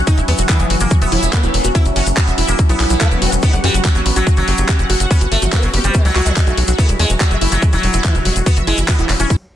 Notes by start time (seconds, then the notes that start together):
Already playing: F#3 C#4
0.07 D#4, kick, closed hi-hat, maracas
0.18 E1 E4, closed hi-hat, maracas
0.28 E2 B3, open hi-hat
0.38 E1 F#4, closed hi-hat, maracas
0.49 B3 E4, kick, clap, closed hi-hat, maracas
0.59 F#1, closed hi-hat, maracas
0.70 F#1 F#4, open hi-hat
0.80 F#1 A#3, closed hi-hat, maracas
0.90 F#4, kick, closed hi-hat, maracas
1.02 E1 B3 E5, closed hi-hat, maracas
1.12 E1 E4, open hi-hat
1.23 E1 E5, closed hi-hat, maracas
1.33 kick, clap, closed hi-hat, maracas
1.43 E1 E4, closed hi-hat, maracas
1.54 E1, open hi-hat
1.64 E1 F#4, closed hi-hat, maracas
1.75 E4, kick, closed hi-hat, maracas
1.85 F#1, closed hi-hat, maracas
1.96 F#1 C#4 F#4, open hi-hat
2.06 F#1, closed hi-hat, maracas
2.17 B3 F#4, kick, clap, closed hi-hat, maracas
2.27 E1 E5, closed hi-hat, maracas
2.38 E1 E4, open hi-hat
2.48 E1 A#3 E5, closed hi-hat, maracas
2.59 kick, closed hi-hat, maracas
2.69 B1 B3 E4, closed hi-hat, maracas
2.80 B1 E4, clap, open hi-hat
2.90 B1 E4, closed hi-hat, maracas
3.01 E4, kick, clap, closed hi-hat, maracas
3.11 E1, closed hi-hat, maracas
3.22 E1 F#4, open hi-hat
3.32 E1, closed hi-hat, maracas
3.42 B3 G4, kick, closed hi-hat, maracas
3.53 F#1 F#5, closed hi-hat, maracas
3.64 F#2 G3 F#4, open hi-hat
3.74 F#1 F#5, closed hi-hat, maracas
3.84 F#3, kick, clap, closed hi-hat, maracas
3.95 A1 F#4, closed hi-hat, maracas
4.06 A1 B3, open hi-hat
4.16 A1 F#3 F#4, closed hi-hat, maracas
4.27 F#4, kick, closed hi-hat, maracas
4.36 F#1 F#3, closed hi-hat, maracas
4.48 F#1 G4, open hi-hat
4.58 F#1, closed hi-hat, maracas
4.69 G4, kick, clap, closed hi-hat, maracas
4.79 F#1 F#5, closed hi-hat, maracas
4.90 F#1 F#4, open hi-hat
5.00 F#1 F#5, closed hi-hat, maracas
5.11 B3 C#4, kick, closed hi-hat, maracas
5.21 G1 F#4, closed hi-hat, maracas
5.32 G1 A3, open hi-hat
5.42 G1 F#4, closed hi-hat, maracas
5.52 F#3 F#4, kick, clap, closed hi-hat, maracas
5.62 F#1, closed hi-hat, maracas
5.74 F#1 B3 G4, open hi-hat
5.84 F#1 G3 B3, closed hi-hat, maracas
5.94 G4, kick, closed hi-hat, maracas
6.05 C#2 F#3 F#5, closed hi-hat, maracas
6.16 C#2 F#4, clap, open hi-hat
6.26 C#2 F#5, closed hi-hat, maracas
6.36 kick, clap, closed hi-hat, maracas
6.47 B1 F#4, closed hi-hat, maracas
6.57 B1, open hi-hat
6.68 B1 F#4, closed hi-hat, maracas
6.78 B3 E4, kick, closed hi-hat, maracas
6.89 E1, closed hi-hat, maracas
6.99 E2 G#3 F#4, open hi-hat
7.10 E1, closed hi-hat, maracas
7.20 F#3 F#4, kick, clap, closed hi-hat, maracas
7.31 F#1 E5, closed hi-hat, maracas
7.41 F#1 E4, open hi-hat
7.52 F#1 F#3 E5, closed hi-hat, maracas
7.62 kick, closed hi-hat, maracas
7.73 E1 F#3 E4, closed hi-hat, maracas
7.83 E1, open hi-hat
7.93 E1 E4, closed hi-hat, maracas
8.04 E4, kick, clap, closed hi-hat, maracas
8.15 E1, closed hi-hat, maracas
8.25 E1 F#4, open hi-hat
8.36 E1, closed hi-hat, maracas
8.46 B3 F#4, kick, closed hi-hat, maracas
8.56 F#1 E5, closed hi-hat, maracas
8.67 F#1 G#3 E4, open hi-hat
8.78 F#1 E5, closed hi-hat, maracas
8.88 B3, kick, clap, closed hi-hat, maracas
8.99 E1 E4, closed hi-hat, maracas
9.09 E1, clap, open hi-hat
9.19 E1 C#4 E4, closed hi-hat, maracas
9.30 E4, kick, closed hi-hat, maracas